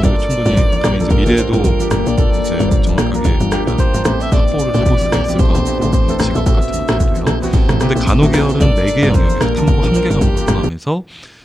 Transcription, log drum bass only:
X:1
M:4/4
L:1/16
Q:"Swing 16ths" 1/4=112
K:Gdor
V:1 name="Log drum bass" clef=bass
G,,,3 G,,,3 B,,,2 G,,, B,,,2 G,,, G,,,2 G,,, B,,, | G,,,3 G,,,3 B,,,2 G,,, G,,,2 B,,, z G,,, A,,,2 | A,,,3 A,,,3 B,,,2 A,,, B,,,2 A,,, A,,,2 A,,, B,,, | A,,,3 A,,,3 B,,,2 A,,, A,,,2 B,,, z A,,, B,,,2 |
G,,,3 G,,,3 B,,,2 G,,, B,,,2 G,,, G,,,2 G,,, B,,, |]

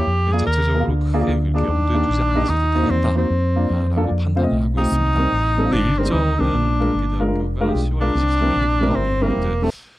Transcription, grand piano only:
X:1
M:4/4
L:1/16
Q:"Swing" 1/4=148
K:Bb
V:1 name="Grand piano"
z2 [B,F_Ad] z3 [B,FAB] [B,FAf] z2 [B,FAd] [B,FAd] z2 [B,FAd] z | z2 [B,EGd] z3 [B,EGe] [B,EG] z2 [B,E_Gc] [B,EGd] z2 [B,EGc] z | z2 [B,DFd] z3 [B,DFA] [B,Dd] z2 [A,CFc] [A,CFe] z2 [A,CFG] z | z2 [G,CEB] z3 [G,CEA] [G,CEF] z2 [G,CEB] [G,CEG] z2 [G,CEB] z |
z2 [_A,DFB] z3 [A,DFB] [A,DFB] z2 [A,DFB] [A,DFG] z2 [A,DFB] z | z2 [G,C=EB] z3 [G,CEB] [G,CEB] z2 [G,CEB] [G,CEc] z2 [G,CEA] z |]
V:2 name="Grand piano" clef=bass
z8 D,6 z2 | E,6 z2 E,6 z2 | z16 | C,6 z8 z2 |
B,,6 z8 z2 | C,6 z8 z2 |]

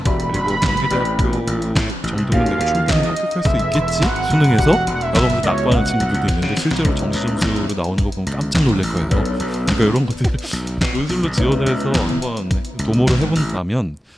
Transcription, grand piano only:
X:1
M:4/4
L:1/8
Q:1/4=106
K:Elyd
V:1 name="Grand piano"
[=A,F=G=d]3 [=CGBd]4- [CGBd] | [CFG^e]4 [B,G=A=e]4 | [=A,F=G=d]3 [B,EF^d]4- [B,EFd] | [K:C#m] [B,DEc]8 |
[B,=DAc]8 | [B,DEc]8 |]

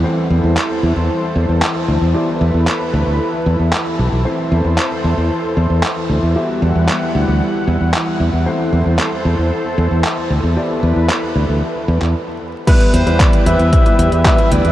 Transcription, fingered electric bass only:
X:1
M:4/4
L:1/16
Q:1/4=114
K:Em
V:1 name="Fingered electric bass" clef=bass
z2 E,, E,, z2 E,, E,, z2 E,, E,, z2 D,, E,, | z2 E,, E,, z2 D,, D,, z2 E,, E,, z2 B,,, B,,, | z2 E,, E,, z2 E,, E,, z2 E,, E,, z2 D,, E,, | z2 E,, E,, z2 D,, D,, z2 E,, E,, z2 E,, E,, |
z2 E,, E,, z2 E,, E,, z2 E,, E,, z2 D,, E,, | z2 E,, E,, z2 D,, D,, z2 E,, E,, z4 | z2 E,, E,, z2 E,, E,, z2 E,, E,, z2 D,, E,, |]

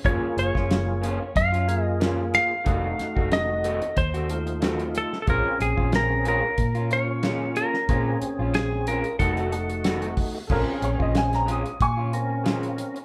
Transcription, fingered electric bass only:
X:1
M:4/4
L:1/16
Q:"Swing 16ths" 1/4=92
K:Bbm
V:1 name="Fingered electric bass" clef=bass
G,,, z G,,, G,,,4- G,,, G,,8 | F,,,2 z F,,,4- F,,, E,,8 | B,,, z B,,, B,,,4- B,,, B,,8 | B,,2 z B,,,4- B,,, F,,,8 |
B,,, z B,,, B,,,4- B,,, B,,8 |]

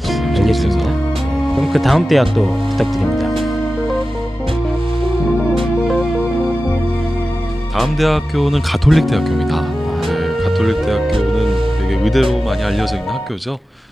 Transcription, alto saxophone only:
X:1
M:4/4
L:1/16
Q:"Swing" 1/4=54
K:Bbm
V:1 name="Alto saxophone"
F2 E2 D2 C2 D2 E4- E z | F12 z4 | G2 A2 B2 c2 B2 z6 |]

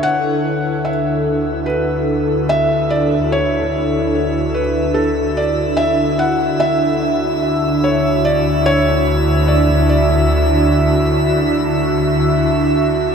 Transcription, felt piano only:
X:1
M:4/4
L:1/8
Q:1/4=73
K:Bm
V:1 name="Felt piano"
f2 e2 B2 e d | c3 B A d e f | e3 c d c2 d | d4 z4 |]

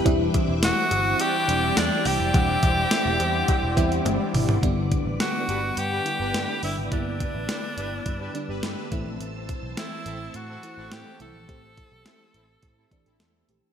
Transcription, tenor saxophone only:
X:1
M:4/4
L:1/8
Q:1/4=105
K:G
V:1 name="Tenor saxophone"
z2 F2 G2 D G- | G6 z2 | z2 F2 G3 E | D6 z2 |
z2 E2 F2 G A- | A6 z2 |]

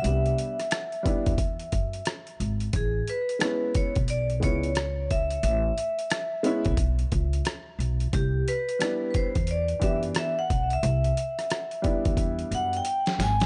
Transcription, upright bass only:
X:1
M:4/4
L:1/16
Q:"Swing 16ths" 1/4=89
K:A
V:1 name="Upright bass" clef=bass
=C,,2 z4 z E,,3 F,,2 z2 G,,,2 | A,,,2 z4 z B,,,3 C,,6 | A,,,2 z4 z B,,,3 C,,2 z2 B,,,2 | =C,,2 z4 z E,,3 F,,2 z2 B,,,2 |
=C,,2 z4 z E,,3 F,,2 z2 G,,,2 |]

